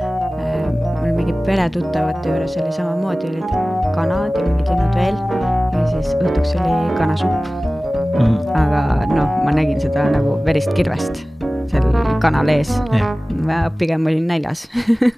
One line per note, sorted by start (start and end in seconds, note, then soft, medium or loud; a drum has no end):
0.00 0.49 B1 medium
0.00 0.19 F#3 medium
0.00 0.22 F#5 medium
0.20 0.29 F3 medium
0.20 0.32 F5 medium
0.30 0.61 D#3 medium
0.30 0.65 D#5 medium
0.53 0.64 F2 medium
0.53 0.64 G#3 medium
0.53 0.64 D4 medium
0.53 0.64 F4 medium
0.53 0.64 A#4 medium
0.62 1.56 A#1 medium
0.62 0.70 D3 medium
0.62 0.71 D5 medium
0.81 0.83 D#3 medium
0.81 0.93 F3 medium
0.81 0.86 D#5 medium
0.81 0.97 F5 medium
0.94 1.04 D#3 medium
0.94 1.06 D#5 medium
1.14 1.45 D3 medium
1.14 1.58 G#3 medium
1.14 1.58 D4 medium
1.14 1.58 F4 medium
1.14 1.58 A#4 medium
1.18 1.47 D5 medium
1.60 2.40 D#2 medium
1.80 1.91 D#3 medium
1.80 1.91 F#3 medium
1.80 1.91 C#4 medium
1.80 1.91 D#4 soft
1.80 1.91 A#4 medium
1.84 1.94 D#5 medium
1.93 2.11 F#3 medium
1.93 2.14 F#5 medium
2.12 2.23 F3 medium
2.12 2.25 F5 medium
2.24 2.54 C#3 medium
2.24 2.42 F#3 medium
2.24 2.42 C#4 medium
2.24 2.43 D#4 medium
2.24 2.43 A#4 medium
2.24 2.58 C#5 medium
2.44 2.55 C#2 medium
2.55 3.15 D#3 medium
2.55 3.16 D#5 medium
3.08 3.49 F#3 medium
3.08 3.49 C#4 medium
3.08 3.49 D#4 medium
3.08 3.50 A#4 medium
3.40 3.45 G#3 medium
3.40 3.46 G#5 medium
3.51 3.82 G#2 medium
3.51 3.69 F#3 medium
3.51 3.81 F#3 medium
3.51 3.70 G#3 medium
3.51 3.70 B3 medium
3.51 3.70 D#4 medium
3.51 3.70 G#4 medium
3.51 3.85 F#5 medium
3.82 4.13 F#2 medium
3.82 4.01 D#3 medium
3.82 4.04 D#5 medium
4.02 4.12 C#3 medium
4.02 4.15 C#5 medium
4.13 4.33 D#2 medium
4.13 4.33 C#3 medium
4.13 4.34 C#5 medium
4.34 4.64 D3 medium
4.34 4.45 E3 medium
4.34 4.45 A#3 medium
4.34 4.45 C4 medium
4.34 4.45 D4 medium
4.34 4.45 A4 medium
4.34 4.68 D5 medium
4.34 muted upright bass stroke soft
4.46 4.77 C2 medium
4.66 4.76 F#3 medium
4.66 4.79 F#5 medium
4.77 5.08 A#1 medium
4.77 5.26 G3 medium
4.77 5.27 G5 medium
5.09 5.40 A1 medium
5.28 5.40 F#3 medium
5.28 5.39 G3 medium
5.28 5.41 A#3 medium
5.28 5.41 B3 medium
5.28 5.41 D#4 medium
5.28 5.41 A#4 medium
5.28 5.42 G5 loud
5.40 5.72 B1 medium
5.40 5.70 F#3 medium
5.40 5.71 F#5 medium
5.71 5.85 A#1 medium
5.71 5.90 D#3 medium
5.71 5.95 D#5 medium
5.83 5.94 F#1 medium
5.91 6.04 D#1 medium
5.91 6.02 C#3 medium
5.91 6.04 C#5 medium
6.03 6.36 D#2 medium
6.03 6.23 C#3 medium
6.03 6.26 C#5 medium
6.23 6.54 D3 medium
6.23 6.35 F#3 medium
6.23 6.35 C4 medium
6.23 6.35 D4 medium
6.23 6.35 E4 medium
6.23 6.36 A4 medium
6.23 6.55 D5 medium
6.36 6.67 D2 medium
6.56 6.67 F#3 medium
6.56 6.69 F#5 medium
6.68 6.99 E2 medium
6.68 7.17 G#3 medium
6.68 7.22 G#5 medium
6.88 6.99 F#3 medium
6.88 6.99 C4 medium
6.88 6.99 D4 medium
6.88 6.99 E4 medium
6.88 6.99 A4 medium
6.99 7.30 F#2 medium
7.18 7.29 F#3 medium
7.18 7.30 G#3 medium
7.18 7.30 C#4 medium
7.18 7.30 D#4 medium
7.18 7.31 F4 medium
7.18 7.31 G#4 medium
7.18 7.32 F#5 medium
7.29 7.62 C#2 medium
7.29 7.60 F3 medium
7.29 7.62 F5 medium
7.62 7.82 D#2 medium
7.62 7.81 D#3 medium
7.62 7.82 D#5 medium
7.82 7.93 C#3 medium
7.82 7.95 C#5 medium
7.82 muted upright bass stroke soft
7.94 8.25 F2 medium
7.94 8.03 C#3 medium
7.94 8.05 C#5 medium
8.13 8.44 D3 medium
8.13 8.24 G#3 medium
8.13 8.25 B3 medium
8.13 8.25 D4 medium
8.13 8.25 E4 medium
8.13 8.25 B4 medium
8.13 8.48 D5 medium
8.25 8.56 E2 medium
8.45 8.56 F#3 medium
8.45 8.58 F#5 medium
8.57 8.88 D2 loud
8.57 9.05 G#3 medium
8.57 9.07 G#5 medium
8.89 9.00 A#1 medium
9.00 9.10 G#1 medium
9.08 9.20 E1 medium
9.08 9.19 G#3 medium
9.08 9.20 A3 medium
9.08 9.20 C#4 medium
9.08 9.20 E4 medium
9.08 9.20 F#4 medium
9.08 9.20 C#5 medium
9.08 9.22 G#5 medium
9.20 9.40 A1 medium
9.20 9.50 F#3 medium
9.20 9.51 F#5 loud
9.40 muted upright bass stroke soft
9.51 9.82 C#2 medium
9.51 9.60 D#3 medium
9.51 9.63 D#5 medium
9.72 10.74 C#3 medium
9.72 10.76 C#5 medium
9.82 10.14 E2 medium
10.04 10.14 A3 medium
10.04 10.14 D#4 medium
10.04 10.15 E4 medium
10.04 10.15 G4 medium
10.04 10.15 C#5 medium
10.15 10.46 A2 medium
10.47 10.77 G2 loud
10.66 10.77 A#3 medium
10.66 10.77 D4 medium
10.66 10.77 F4 medium
10.66 10.77 G#4 medium
10.66 10.77 D5 medium
10.78 11.09 F2 medium
10.97 11.08 A#3 medium
10.97 11.08 C#4 medium
10.97 11.09 D#4 medium
10.97 11.09 F#4 medium
10.97 11.09 C#5 medium
11.09 11.40 D#2 medium
11.41 11.72 C#2 loud
11.41 11.59 A#3 medium
11.41 11.60 C#4 medium
11.41 11.59 D#4 medium
11.41 11.60 F#4 medium
11.41 11.60 C#5 medium
11.72 12.03 B1 medium
11.72 11.91 F#3 medium
11.93 12.04 A#3 medium
12.04 12.35 A1 medium
12.04 12.17 A3 medium
12.35 12.66 G1 medium
12.35 12.54 A3 medium
12.35 12.54 C#4 medium
12.35 12.54 E4 medium
12.35 12.54 G4 medium
12.35 12.55 B4 medium
12.67 12.86 F#1 medium
12.67 12.90 B3 medium
12.88 12.99 A3 medium
12.88 muted upright bass stroke soft
12.99 13.29 G#1 medium
12.99 13.12 G#3 medium
13.30 13.60 D#2 medium
13.61 13.83 G#2 medium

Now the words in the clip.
äh, mul mingi peretuttavate juures oli samamoodi, olid kanad ja mingid linnud veel ja siis õhtuks oli kanasupp, Mm, aga noh, ma nägin seda nagu verist kirvest seal kanal ees. jah, ma pigem olin näljas